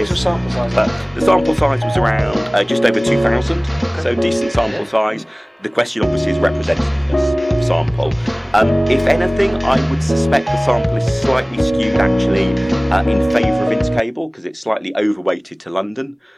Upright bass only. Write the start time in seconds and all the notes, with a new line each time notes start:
0.11 B1
0.84 F#1
1.58 A#1
1.95 C#2
2.32 B1
3.06 C#2
3.81 F2
4.41 muted upright bass stroke
6.03 D#2
6.76 C#2
7.37 muted upright bass stroke
7.51 A#1
8.25 F1
8.62 F#1
9.73 D#2
10.34 muted upright bass stroke
10.47 C#2
10.84 A#1
11.22 C2
11.95 B1
12.69 C#2
13.43 B1
13.80 A#1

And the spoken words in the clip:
this. What was the sample size on this? The sample size was around uh, just over 2,000, okay. so decent sample yeah. size. Mm. The question obviously is representativeness of sample. Sure. Um, if anything, I would suspect the sample is slightly skewed actually uh, in favour of Vince Cable because it's slightly overweighted to London.